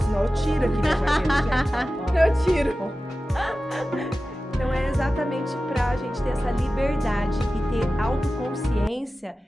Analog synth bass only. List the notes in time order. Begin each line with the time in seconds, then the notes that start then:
Already playing: F1
1.24 F1
2.07 C2
2.48 D#1
4.53 D#1
4.94 A#1
5.77 F#1
6.17 D#1
7.82 D#1
8.64 A#1